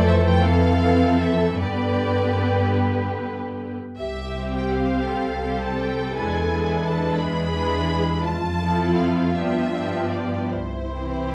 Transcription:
0.00 1.57 F2 medium
0.00 1.57 E3 medium
0.00 0.45 A3 medium
0.00 0.42 A4 medium
0.00 1.56 A4 medium
0.00 0.41 C5 medium
0.07 0.25 E5 medium
0.25 0.43 G5 medium
0.43 1.61 C4 medium
0.43 1.58 A4 medium
0.43 1.21 F5 medium
1.20 1.60 E5 medium
1.59 3.77 G2 medium
1.59 3.77 D3 medium
1.59 3.77 B3 medium
1.59 3.76 G4 medium
1.59 3.76 B4 medium
1.59 3.35 B4 medium
1.59 2.76 D5 medium
3.98 4.96 C2 medium
3.98 5.05 G4 medium
3.98 4.50 E5 medium
4.36 5.43 G3 soft
4.36 5.43 C4 soft
4.36 5.42 G4 soft
4.36 5.43 C5 soft
4.54 4.72 G5 medium
4.73 5.62 F5 medium
5.09 6.03 C2 medium
5.09 7.20 A4 medium
5.45 6.15 G3 soft
5.45 6.15 C4 soft
5.45 6.14 G4 soft
5.45 6.14 C5 soft
5.64 5.80 A5 medium
5.80 6.16 G5 medium
6.14 6.50 D4 soft
6.14 6.47 E4 soft
6.14 6.48 B4 soft
6.14 6.84 G#5 medium
6.18 7.09 E2 medium
6.18 6.51 G#3 soft
6.49 7.53 G#3 soft
6.49 7.53 D4 soft
6.49 7.51 E4 soft
6.49 7.52 B4 soft
6.86 7.20 A5 medium
7.18 8.12 E2 medium
7.18 8.25 G#4 medium
7.18 8.23 B5 medium
7.54 8.24 G#3 soft
7.54 8.24 D4 soft
7.54 8.23 E4 soft
7.54 8.22 B4 soft
8.23 9.23 F2 medium
8.23 10.47 F4 medium
8.23 8.96 A5 medium
8.61 9.35 F3 soft
8.61 9.35 C4 soft
8.61 9.34 E4 soft
8.61 9.34 A4 soft
8.97 9.34 F5 medium
9.35 10.37 G2 medium
9.35 9.72 F3 soft
9.35 9.72 B3 soft
9.35 9.72 D4 soft
9.35 9.72 G4 soft
9.35 10.10 E5 medium
9.73 10.49 F3 soft
9.73 10.49 B3 soft
9.73 10.50 D4 soft
9.73 10.50 G4 soft
10.09 10.50 D5 medium
10.50 11.34 C2 soft
10.50 11.34 E4 soft
10.50 11.34 C5 medium
10.93 11.34 E3 soft
10.93 11.34 C4 soft
10.93 11.34 E4 soft
10.93 11.34 G4 soft

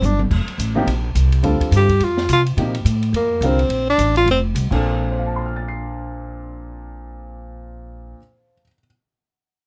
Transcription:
0.02 0.30 G1 medium
0.02 0.21 D4 medium
0.02 hi-hat pedal medium
0.02 high tom soft
0.19 high tom medium
0.31 0.46 F1 medium
0.31 kick medium
0.31 crash medium
0.46 muted upright bass stroke soft
0.46 ride soft
0.58 0.86 A1 medium
0.58 hi-hat pedal medium
0.58 ride medium
0.75 0.86 C3 medium
0.75 0.86 F3 medium
0.75 0.86 A#3 medium
0.75 0.86 D#4 medium
0.75 0.87 G4 medium
0.86 1.14 A#1 medium
0.86 ride medium
1.15 1.42 C2 medium
1.15 hi-hat pedal medium
1.15 ride medium
1.32 ride soft
1.43 1.59 D2 medium
1.43 1.85 D3 medium
1.43 1.85 G3 medium
1.43 1.85 C4 medium
1.43 1.86 F4 medium
1.43 1.86 A4 medium
1.43 ride medium
1.60 muted upright bass stroke soft
1.60 kick soft
1.60 ride soft
1.71 1.99 G2 medium
1.71 hi-hat pedal medium
1.71 ride medium
1.76 2.06 G4 medium
1.89 kick soft
1.89 ride soft
2.00 2.28 F2 medium
2.00 ride medium
2.04 2.31 F4 medium
2.17 snare soft
2.29 2.56 C3 loud
2.29 2.42 F4 medium
2.29 hi-hat pedal medium
2.29 ride medium
2.46 ride soft
2.57 2.84 A#2 medium
2.57 2.72 C3 medium
2.57 2.73 F3 medium
2.57 2.73 A#3 medium
2.57 2.73 D#4 medium
2.57 2.73 G4 medium
2.57 ride medium
2.75 ride soft
2.85 3.12 A2 medium
2.85 hi-hat pedal medium
2.85 ride medium
3.03 ride soft
3.13 3.40 F2 medium
3.13 3.47 A#3 medium
3.13 ride medium
3.41 3.68 C2 medium
3.41 3.58 D3 medium
3.41 3.58 G3 medium
3.41 3.58 C4 medium
3.41 3.58 F4 medium
3.41 3.58 A#4 medium
3.41 hi-hat pedal soft
3.41 ride medium
3.45 3.89 C4 medium
3.59 ride soft
3.69 3.97 A#1 medium
3.69 ride medium
3.90 4.15 D4 medium
3.98 4.25 A1 medium
3.98 hi-hat pedal medium
3.98 ride medium
4.16 4.27 F4 loud
4.16 ride soft
4.26 4.54 F1 medium
4.26 ride medium
4.31 4.40 C4 medium
4.55 4.71 C2 medium
4.55 hi-hat pedal medium
4.55 ride medium
4.71 8.12 A#1 medium
4.71 8.16 A#2 medium
4.71 8.17 F3 medium
4.71 8.18 C4 medium
4.71 8.18 D4 medium
4.71 8.19 A4 medium
4.71 kick soft
4.71 crash medium
5.11 8.52 C5 soft
5.19 8.60 F5 soft
5.27 8.63 A5 soft
5.36 8.68 C6 soft
5.46 8.73 F6 soft
5.56 8.78 A6 soft
5.68 8.84 C7 soft

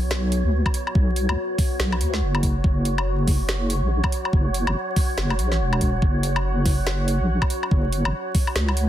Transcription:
0.00 0.43 B1 loud
0.00 2.60 B3 medium
0.00 8.89 F#4 medium
0.00 2.60 C#5 medium
0.00 8.89 C#5 medium
0.11 snare loud
0.32 closed hi-hat medium
0.45 0.64 D2 loud
0.66 kick medium
0.66 low woodblock medium
0.74 closed hi-hat medium
0.87 low woodblock medium
0.95 1.27 B1 loud
0.95 kick loud
1.16 closed hi-hat medium
1.29 1.37 C#2 loud
1.29 low woodblock medium
1.58 kick loud
1.58 open hi-hat medium
1.80 2.02 B1 loud
1.80 snare loud
1.92 low woodblock medium
2.01 2.23 D2 medium
2.01 closed hi-hat medium
2.14 snare soft
2.22 2.63 F#1 medium
2.35 low woodblock medium
2.43 kick medium
2.43 closed hi-hat medium
2.64 3.81 F#1 loud
2.64 8.89 C#5 medium
2.64 8.89 F#5 medium
2.64 kick loud
2.85 closed hi-hat medium
2.98 low woodblock medium
3.28 kick loud
3.28 open hi-hat medium
3.49 snare loud
3.70 closed hi-hat medium
3.82 4.02 A#1 medium
4.04 kick medium
4.04 low woodblock medium
4.12 closed hi-hat medium
4.25 low woodblock medium
4.33 4.65 F#1 loud
4.33 kick loud
4.54 closed hi-hat medium
4.67 4.75 G1 loud
4.67 low woodblock medium
4.96 kick loud
4.96 open hi-hat medium
5.18 5.40 F#1 loud
5.18 snare loud
5.30 low woodblock medium
5.39 5.62 A#1 medium
5.39 closed hi-hat medium
5.52 snare soft
5.60 6.01 E1 medium
5.73 low woodblock medium
5.81 kick medium
5.81 closed hi-hat medium
6.02 7.19 F#1 loud
6.02 kick loud
6.23 closed hi-hat medium
6.36 low woodblock medium
6.66 kick loud
6.66 open hi-hat loud
6.87 snare loud
7.08 closed hi-hat medium
7.21 7.40 A#1 loud
7.42 kick medium
7.42 low woodblock medium
7.50 closed hi-hat medium
7.63 low woodblock medium
7.71 8.03 F#1 loud
7.71 kick loud
7.92 closed hi-hat medium
8.05 8.13 G1 loud
8.05 low woodblock medium
8.35 kick loud
8.35 open hi-hat loud
8.47 low woodblock medium
8.56 8.88 C#2 medium
8.56 snare loud
8.69 low woodblock medium
8.77 closed hi-hat medium

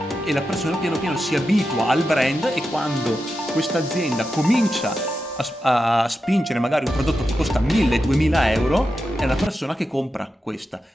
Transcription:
0.00 5.14 G2 medium
0.00 5.14 D3 medium
0.00 5.14 D4 medium
0.00 riser medium
0.00 low woodblock soft
0.11 5.14 F4 medium
0.11 0.42 G4 loud
0.11 kick loud
0.11 closed hi-hat medium
0.32 closed hi-hat soft
0.53 1.08 G4 medium
0.53 kick loud
0.53 closed hi-hat medium
0.74 closed hi-hat soft
0.74 low woodblock medium
0.95 kick loud
0.95 closed hi-hat medium
1.06 low woodblock medium
1.16 1.48 F4 medium
1.16 low woodblock medium
1.28 closed hi-hat soft
1.37 kick loud
1.37 closed hi-hat medium
1.58 2.14 G4 medium
1.58 open hi-hat medium
1.70 low woodblock medium
1.80 kick loud
1.80 closed hi-hat medium
2.01 closed hi-hat soft
2.22 kick loud
2.22 closed hi-hat medium
2.43 closed hi-hat soft
2.43 low woodblock medium
2.64 kick loud
2.64 closed hi-hat medium
2.85 3.41 D4 medium
2.97 closed hi-hat soft
3.06 kick loud
3.06 closed hi-hat medium
3.27 open hi-hat medium
3.39 low woodblock medium
3.49 3.80 D5 loud
3.49 kick loud
3.49 closed hi-hat medium
3.70 kick loud
3.70 closed hi-hat medium
3.91 4.46 D5 medium
3.91 kick loud
3.91 closed hi-hat medium
4.12 kick loud
4.12 closed hi-hat medium
4.12 low woodblock medium
4.33 kick loud
4.33 closed hi-hat medium
4.45 low woodblock medium
4.54 4.86 C5 medium
4.54 kick loud
4.54 low woodblock medium
4.66 closed hi-hat medium
4.75 kick loud
4.75 closed hi-hat medium
4.96 5.52 D5 loud
4.96 kick loud
4.96 open hi-hat medium
5.08 low woodblock medium
6.23 6.79 F5 medium
6.87 7.27 G1 medium
6.87 7.00 D4 medium
6.87 7.00 G4 medium
6.87 7.00 D5 medium
6.87 kick loud
6.87 closed hi-hat medium
6.87 crash loud
6.87 impact medium
7.08 closed hi-hat medium
7.29 7.38 G1 loud
7.29 closed hi-hat medium
7.40 8.02 A#1 loud
7.40 snare soft
7.50 kick loud
7.50 closed hi-hat medium
7.50 low woodblock medium
7.71 snare loud
7.71 closed hi-hat medium
7.83 low woodblock medium
7.92 low woodblock medium
8.04 8.33 D2 loud
8.04 closed hi-hat medium
8.13 closed hi-hat medium
8.35 8.75 G1 loud
8.35 kick medium
8.35 open hi-hat medium
8.46 low woodblock medium
8.56 8.69 D4 medium
8.56 8.69 G4 medium
8.56 8.69 D5 medium
8.56 kick loud
8.56 closed hi-hat medium
8.77 9.39 G1 loud
8.77 closed hi-hat medium
8.98 closed hi-hat medium
9.19 kick loud
9.19 closed hi-hat medium
9.19 low woodblock medium
9.30 snare soft
9.40 9.47 G2 medium
9.40 snare loud
9.40 closed hi-hat medium

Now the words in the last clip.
e la persona piano piano si abitua al brand e quando questa azienda comincia a, a spingere magari un prodotto che costa 1000-2000 euro, è una persona che compra questa,